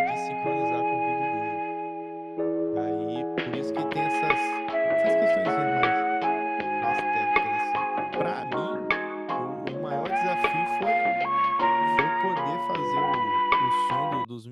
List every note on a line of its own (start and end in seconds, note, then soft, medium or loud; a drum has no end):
0.00 0.35 F3 medium
0.00 0.35 C4 medium
0.00 0.36 G#4 medium
0.00 0.36 D#5 medium
0.00 0.11 F5 medium
0.10 2.39 G#5 medium
0.44 1.85 E3 medium
0.44 1.86 E4 medium
0.44 1.86 G#4 medium
0.44 1.87 D5 medium
2.37 3.43 E3 medium
2.37 3.43 E4 medium
2.37 3.44 G#4 medium
2.37 3.44 D5 medium
2.77 3.12 F#5 medium
3.16 3.51 G#5 medium
3.38 snare medium
3.52 4.11 A1 medium
3.52 4.93 A3 medium
3.52 4.94 E4 medium
3.52 4.94 G#4 medium
3.52 4.94 C#5 medium
3.52 muted clean electric guitar stroke soft
3.52 kick loud
3.52 closed hi-hat medium
3.52 muted conga soft
3.76 3.89 C#4 medium
3.76 3.88 E4 medium
3.76 3.88 G#4 medium
3.76 cross-stick soft
3.91 muted clean electric guitar stroke soft
3.91 kick medium
3.91 closed hi-hat medium
3.91 muted conga soft
3.96 4.66 G#5 loud
4.14 muted clean electric guitar stroke soft
4.14 closed hi-hat soft
4.30 cross-stick loud
4.30 closed hi-hat medium
4.30 high conga medium
4.53 muted clean electric guitar stroke soft
4.68 4.85 C#4 medium
4.68 4.86 E4 medium
4.68 4.86 G#4 medium
4.68 5.50 E5 medium
4.68 muted fingered electric bass stroke soft
4.68 kick medium
4.68 closed hi-hat medium
4.90 5.03 G#1 medium
4.90 low conga medium
5.06 5.35 B1 medium
5.06 5.24 C#4 medium
5.06 5.24 E4 medium
5.06 5.24 G#4 medium
5.06 closed hi-hat medium
5.30 closed hi-hat soft
5.44 6.50 A3 medium
5.44 5.59 C#4 soft
5.44 6.51 E4 medium
5.44 5.59 E4 medium
5.44 6.51 G#4 medium
5.44 5.59 A4 medium
5.44 6.51 C#5 medium
5.44 6.26 F#5 medium
5.44 closed hi-hat medium
5.44 muted conga soft
5.44 low conga medium
5.67 5.80 C#2 medium
5.67 muted clean electric guitar stroke soft
5.83 6.01 C#4 medium
5.83 6.01 E4 medium
5.83 6.01 G#4 medium
5.83 cross-stick loud
5.83 closed hi-hat medium
5.83 high conga medium
6.22 6.35 C#4 medium
6.22 6.36 E4 medium
6.22 6.36 G#4 medium
6.22 8.54 G#5 medium
6.22 closed hi-hat medium
6.22 high conga medium
6.45 muted clean electric guitar stroke soft
6.58 7.18 G#1 loud
6.58 8.00 G#3 medium
6.58 8.00 D#4 medium
6.58 8.01 F#4 medium
6.58 8.01 C5 medium
6.58 muted clean electric guitar stroke soft
6.58 kick loud
6.58 closed hi-hat medium
6.58 muted conga soft
6.82 6.98 C4 soft
6.82 6.99 F#4 medium
6.82 6.99 G#4 medium
6.82 cross-stick soft
6.98 muted clean electric guitar stroke soft
6.98 kick medium
6.98 closed hi-hat medium
6.98 muted conga soft
7.22 muted clean electric guitar stroke soft
7.36 cross-stick loud
7.36 closed hi-hat medium
7.36 high conga medium
7.60 muted clean electric guitar stroke soft
7.75 7.93 C4 medium
7.75 7.93 F#4 medium
7.75 7.93 G#4 medium
7.75 muted fingered electric bass stroke soft
7.75 kick medium
7.75 closed hi-hat medium
7.97 8.10 F#1 medium
7.97 muted clean electric guitar stroke soft
7.97 low conga medium
8.13 8.43 A#1 medium
8.13 8.31 C4 medium
8.13 8.32 F#4 medium
8.13 8.32 G#4 medium
8.13 kick medium
8.13 closed hi-hat medium
8.13 low conga medium
8.37 muted clean electric guitar stroke soft
8.51 9.57 G#3 medium
8.51 8.66 C4 soft
8.51 9.57 D#4 medium
8.51 9.58 F#4 medium
8.51 8.66 F#4 medium
8.51 8.67 A#4 medium
8.51 9.58 D#5 medium
8.51 8.88 A#5 medium
8.51 kick medium
8.51 closed hi-hat medium
8.51 low conga medium
8.74 8.86 C2 medium
8.74 muted clean electric guitar stroke soft
8.90 9.08 C4 medium
8.90 9.08 F#4 medium
8.90 9.08 G#4 medium
8.90 9.26 G#5 medium
8.90 cross-stick loud
8.90 closed hi-hat loud
8.90 high conga medium
9.14 muted clean electric guitar stroke soft
9.28 9.43 C4 medium
9.28 9.43 F#4 medium
9.28 9.43 G#4 medium
9.28 9.65 F5 medium
9.28 closed hi-hat medium
9.28 high conga medium
9.52 muted clean electric guitar stroke soft
9.65 10.25 C#2 loud
9.65 11.07 C#3 medium
9.65 11.07 A#3 medium
9.65 11.08 F4 medium
9.65 9.75 C5 medium
9.65 muted clean electric guitar stroke soft
9.65 kick loud
9.65 closed hi-hat medium
9.65 muted conga soft
9.74 11.11 C#5 medium
9.91 10.03 A#3 medium
9.91 10.03 F4 medium
9.91 10.03 G#4 medium
10.05 muted clean electric guitar stroke soft
10.05 kick medium
10.05 closed hi-hat medium
10.05 muted conga soft
10.10 10.81 G#5 medium
10.28 muted clean electric guitar stroke soft
10.28 closed hi-hat soft
10.44 cross-stick loud
10.44 closed hi-hat medium
10.44 high conga medium
10.66 muted clean electric guitar stroke soft
10.82 11.00 A#3 medium
10.82 11.00 F4 medium
10.82 11.00 G#4 medium
10.82 11.26 F5 medium
10.82 muted fingered electric bass stroke soft
10.82 kick medium
10.82 open hi-hat soft
11.05 11.17 C2 medium
11.05 low conga medium
11.21 11.50 C#2 medium
11.21 muted clean electric guitar stroke soft
11.21 closed hi-hat medium
11.25 11.61 C#6 loud
11.44 closed hi-hat medium
11.58 12.64 C#3 medium
11.58 11.73 A#3 medium
11.58 12.65 A#3 medium
11.58 11.73 F4 medium
11.58 12.65 F4 medium
11.58 11.73 A#4 medium
11.58 12.66 C#5 medium
11.58 12.41 A#5 medium
11.58 closed hi-hat medium
11.58 low conga medium
11.81 11.94 D#2 medium
11.81 muted clean electric guitar stroke soft
11.97 12.15 A#3 medium
11.97 12.15 F4 medium
11.97 12.15 G#4 medium
11.97 cross-stick loud
11.97 closed hi-hat medium
11.97 high conga medium
12.20 muted clean electric guitar stroke soft
12.36 12.49 A#3 medium
12.36 12.50 F4 medium
12.36 12.50 G#4 medium
12.36 14.25 B5 medium
12.36 closed hi-hat medium
12.36 high conga medium
12.58 muted clean electric guitar stroke soft
12.74 13.33 G1 medium
12.74 14.15 G3 medium
12.74 14.16 D4 medium
12.74 14.16 F4 medium
12.74 14.16 B4 medium
12.74 muted clean electric guitar stroke soft
12.74 kick loud
12.74 closed hi-hat medium
12.74 muted conga soft
12.97 13.12 B3 soft
12.97 13.12 F4 medium
12.97 13.13 G4 medium
13.13 muted clean electric guitar stroke soft
13.13 kick medium
13.13 closed hi-hat medium
13.13 muted conga soft
13.36 muted clean electric guitar stroke soft
13.52 cross-stick loud
13.52 closed hi-hat medium
13.52 high conga medium
13.74 muted clean electric guitar stroke soft
13.89 14.07 B3 medium
13.89 14.07 F4 medium
13.89 14.08 G4 medium
13.89 muted fingered electric bass stroke soft
13.89 kick medium
13.89 closed hi-hat medium
14.11 14.24 F1 medium
14.11 low conga medium